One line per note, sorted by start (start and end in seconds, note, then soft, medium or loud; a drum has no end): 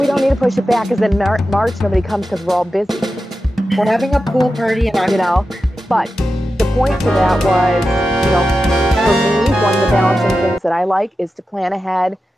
0.03 snare medium
0.03 hi-hat pedal medium
0.16 snare medium
0.30 kick medium
0.43 high tom medium
0.57 high tom loud
0.71 snare loud
0.84 hi-hat pedal medium
0.84 high tom soft
0.98 high tom medium
1.12 kick medium
1.26 floor tom loud
1.39 floor tom loud
1.52 floor tom loud
1.66 snare soft
1.66 hi-hat pedal medium
1.80 floor tom loud
1.94 kick medium
2.08 snare soft
2.22 snare soft
2.35 snare soft
2.49 snare soft
2.49 hi-hat pedal medium
2.89 snare loud
3.02 snare loud
3.17 snare soft
3.31 snare soft
3.31 hi-hat pedal medium
3.44 kick medium
3.58 high tom loud
3.72 high tom loud
3.85 snare soft
3.99 snare soft
4.13 kick medium
4.13 hi-hat pedal medium
4.27 mid tom loud
4.40 mid tom loud
4.54 snare soft
4.67 snare soft
4.81 kick medium
4.94 snare loud
4.94 hi-hat pedal medium
5.08 snare loud
5.22 snare soft
5.36 kick medium
5.50 snare soft
5.64 kick medium
5.77 snare soft
5.77 hi-hat pedal medium
5.90 high tom soft
6.05 snare soft
6.18 6.59 A#1 medium
6.18 6.47 D#3 medium
6.18 6.47 C#4 soft
6.18 6.47 G4 medium
6.18 6.48 C5 medium
6.18 kick soft
6.18 ride medium
6.59 6.99 G#1 medium
6.59 6.88 D#3 medium
6.59 6.88 C#4 medium
6.59 6.89 G4 medium
6.59 6.89 C5 medium
6.59 kick soft
6.59 hi-hat pedal medium
6.59 ride medium
6.86 6.94 G3 medium
6.86 6.93 A#3 medium
6.86 6.96 A#3 medium
6.86 6.93 C#4 medium
6.86 6.96 F4 medium
6.86 6.96 G4 medium
6.86 6.95 C#5 medium
6.86 ride medium
7.00 7.40 G1 loud
7.00 7.29 D#3 soft
7.00 7.39 G3 medium
7.00 7.39 A#3 medium
7.00 7.29 C#4 soft
7.00 7.40 D#4 medium
7.00 7.30 G4 medium
7.00 7.30 C5 medium
7.00 kick soft
7.00 ride medium
7.05 7.41 C#4 medium
7.05 7.42 G4 medium
7.05 7.41 A#4 medium
7.05 7.42 D#5 medium
7.14 snare soft
7.28 snare soft
7.41 7.81 A1 medium
7.41 7.71 D#3 medium
7.41 7.80 A#3 medium
7.41 7.80 C#4 medium
7.41 7.71 C#4 medium
7.41 7.80 F4 medium
7.41 7.71 G4 medium
7.41 7.71 C5 medium
7.41 kick soft
7.41 hi-hat pedal medium
7.41 ride medium
7.45 7.82 C#4 medium
7.45 7.82 G4 medium
7.45 7.82 A#4 medium
7.45 7.82 F5 medium
7.82 7.96 A#1 medium
7.82 8.12 D#3 soft
7.82 8.64 A#3 loud
7.82 8.64 C#4 medium
7.82 8.12 C#4 medium
7.82 8.66 F4 loud
7.82 8.64 G4 medium
7.82 8.12 G4 medium
7.82 8.67 A#4 loud
7.82 8.66 C#5 loud
7.82 8.67 G5 loud
7.82 kick soft
7.82 ride medium
7.86 8.13 C5 medium
7.96 8.09 G1 medium
8.10 8.22 D#1 medium
8.23 8.63 C2 loud
8.23 8.53 D#3 medium
8.23 8.53 C#4 medium
8.23 8.53 G4 medium
8.23 kick soft
8.23 hi-hat pedal medium
8.23 ride medium
8.27 8.54 C5 medium
8.49 kick medium
8.49 ride medium
8.64 8.90 C#2 loud
8.64 8.93 D#3 soft
8.64 8.90 A#3 medium
8.64 8.90 C#4 medium
8.64 8.94 C#4 medium
8.64 8.90 G4 medium
8.64 8.94 G4 medium
8.64 8.95 C5 medium
8.64 kick soft
8.64 ride medium
8.69 8.92 F4 medium
8.69 8.92 A#4 medium
8.69 8.92 C#5 loud
8.69 8.92 G5 loud
8.91 9.44 C#3 loud
8.91 9.44 G3 loud
8.91 9.44 A#3 loud
8.91 muted upright bass stroke soft
8.91 kick loud
8.91 crash medium
8.95 9.45 G4 loud
8.95 9.45 C#5 loud
8.95 9.45 F5 loud
8.95 9.46 A#5 loud
9.05 9.46 D#2 loud
9.05 9.34 D#3 medium
9.05 9.34 C#4 medium
9.05 9.35 G4 medium
9.05 9.35 C5 medium
9.05 hi-hat pedal medium
9.46 9.75 G#2 medium
9.46 9.87 G#2 medium
9.46 9.89 C3 medium
9.46 9.89 D#3 medium
9.46 9.75 F#3 soft
9.46 9.89 G#3 medium
9.46 9.76 C4 soft
9.46 9.76 F4 medium
9.46 kick soft
9.46 ride medium
9.50 9.90 F#4 medium
9.50 9.89 C5 loud
9.50 9.91 D#5 medium
9.50 9.90 G#5 loud
9.73 ride medium
9.88 10.17 G#2 medium
9.88 10.28 A#2 loud
9.88 10.17 F#3 medium
9.88 10.13 C4 medium
9.88 10.17 C4 medium
9.88 10.15 D#4 medium
9.88 10.17 D#4 medium
9.88 10.18 F4 medium
9.88 10.15 F#4 medium
9.88 10.16 A#4 medium
9.88 10.16 C5 medium
9.88 10.17 F#5 loud
9.88 kick soft
9.88 hi-hat pedal medium
10.14 10.56 F#3 loud
10.14 10.56 C4 loud
10.14 10.56 F4 loud
10.14 snare soft
10.18 10.58 D#4 medium
10.18 10.58 A#4 medium
10.18 10.58 C5 medium
10.18 10.58 F5 loud
10.29 10.54 F#2 loud
10.29 10.58 G#2 soft
10.29 10.58 F#3 soft
10.29 10.58 C4 medium
10.29 10.58 F4 medium
10.29 kick soft
10.29 ride medium
10.55 muted upright bass stroke soft